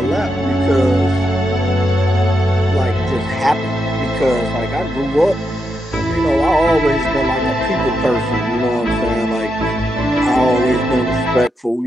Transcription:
0.01 double bass section F#1, cello section F#2, trombone section F#3 A3, french horn section C#4, viola section A4, violin section C#5 F#5
1.49 french horn section B3
2.96 double bass section A1, cello section A2, trombone section E3 C4, french horn section A3, violin section C5 E5, cymbal swell
5.93 tuba A1, double bass section A1, french horn section C3 E4, trombone section E3 A3, viola section E4, cello section E4, violin section E5 A5, sub drop
6.11 double bass section A1, viola section A4
6.66 tuba A1, double bass section A1, viola section E4
6.84 double bass section A1, viola section A4
7.03 tuba A1, double bass section A1, viola section C5
7.22 double bass section A1, viola section E4
7.39 tuba A1, double bass section A1, cello section C4, viola section A4
7.59 double bass section A1, viola section C5
7.76 tuba A1, double bass section A1, viola section E4
7.95 double bass section A1, viola section A4
8.13 tuba A1, double bass section A1, cello section B3, viola section C5
8.32 double bass section A1, viola section E4
8.85 tuba A1, double bass section A1, trombone section E3 A3, cello section A3, french horn section C4 E4, viola section E4, violin section E5 A5
9.05 double bass section A1, viola section A4
9.60 tuba A1, double bass section A1, viola section E4
9.78 double bass section A1, viola section A4
9.96 tuba A1, double bass section A1, cello section D4, viola section C5
10.16 double bass section A1, viola section E4
10.33 tuba A1, double bass section A1, cello section C4, viola section A4
10.52 double bass section A1, viola section C5
10.69 tuba A1, double bass section A1, viola section E4
10.88 double bass section A1, viola section A4
11.06 tuba A1, double bass section A1, viola section C5
11.25 double bass section A1, viola section E4

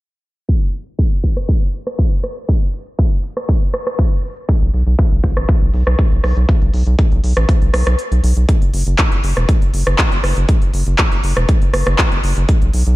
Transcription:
0.49 kick
0.74 open hi-hat
0.87 closed hi-hat
0.99 kick
1.24 kick
1.37 cross-stick
1.49 kick
1.74 open hi-hat
1.87 cross-stick
1.99 kick
2.24 cross-stick, open hi-hat
2.37 closed hi-hat
2.49 kick
2.62 closed hi-hat
2.74 open hi-hat
2.87 closed hi-hat
2.99 kick, closed hi-hat
3.12 closed hi-hat
3.24 open hi-hat
3.37 cross-stick, closed hi-hat
3.49 kick, closed hi-hat
3.62 closed hi-hat
3.74 cross-stick, open hi-hat
3.87 cross-stick
3.99 kick, closed hi-hat
4.12 closed hi-hat
4.24 open hi-hat
4.37 closed hi-hat
4.49 kick, closed hi-hat
4.62 analog synth bass B1, closed hi-hat
4.74 analog synth bass B1, open hi-hat
4.87 analog synth bass B1, closed hi-hat
4.99 kick, closed hi-hat
5.12 analog synth bass B1, closed hi-hat
5.24 analog synth bass B1, kick, open hi-hat
5.37 analog synth bass A1, cross-stick, closed hi-hat
5.49 kick, closed hi-hat
5.62 analog synth bass B1, closed hi-hat
5.74 analog synth bass B1, open hi-hat
5.87 analog synth bass B1, cross-stick
5.99 kick, closed hi-hat
6.12 analog synth bass B1, closed hi-hat
6.24 analog synth bass B1, cross-stick, open hi-hat
6.37 analog synth bass B1, closed hi-hat
6.49 kick, closed hi-hat
6.62 analog synth bass B1, closed hi-hat
6.74 analog synth bass B1, open hi-hat
6.87 analog synth bass B1, closed hi-hat
6.99 kick, closed hi-hat
7.12 analog synth bass B1, closed hi-hat
7.24 analog synth bass B1, open hi-hat
7.37 analog synth bass A1, cross-stick
7.49 kick, closed hi-hat
7.62 analog synth bass B1, closed hi-hat
7.74 analog synth bass B1, cross-stick, open hi-hat
7.87 analog synth bass B1, cross-stick, closed hi-hat
7.99 closed hi-hat
8.12 analog synth bass B1, closed hi-hat
8.24 analog synth bass B1, open hi-hat
8.37 analog synth bass B1, closed hi-hat
8.49 kick, closed hi-hat
8.62 analog synth bass F#1, closed hi-hat
8.74 analog synth bass F#1, open hi-hat
8.87 analog synth bass F#1, closed hi-hat
8.98 kick, clap, closed hi-hat
9.12 analog synth bass F#1, closed hi-hat
9.24 analog synth bass F#1, open hi-hat
9.37 analog synth bass E1, cross-stick
9.49 kick, closed hi-hat
9.62 analog synth bass F#1, closed hi-hat
9.74 analog synth bass F#1, open hi-hat
9.87 analog synth bass F#1, cross-stick
9.98 kick, clap, closed hi-hat
10.12 analog synth bass F#1, closed hi-hat
10.24 analog synth bass F#1, cross-stick, open hi-hat
10.37 analog synth bass F#1, closed hi-hat
10.49 kick, closed hi-hat
10.62 analog synth bass F#1, closed hi-hat
10.74 analog synth bass F#1, open hi-hat
10.87 analog synth bass F#1, closed hi-hat
10.98 kick, clap, closed hi-hat
11.12 analog synth bass F#1, closed hi-hat
11.24 analog synth bass F#1, open hi-hat
11.37 analog synth bass E1, cross-stick
11.49 kick, closed hi-hat
11.62 analog synth bass F#1, closed hi-hat
11.74 analog synth bass F#1, cross-stick, open hi-hat
11.87 analog synth bass F#1, cross-stick
11.98 kick, clap, closed hi-hat
12.12 analog synth bass F#1, closed hi-hat
12.24 analog synth bass F#1, open hi-hat
12.37 analog synth bass F#1, closed hi-hat
12.49 kick, closed hi-hat
12.62 analog synth bass B1, closed hi-hat
12.74 analog synth bass B1, open hi-hat
12.87 analog synth bass B1, closed hi-hat

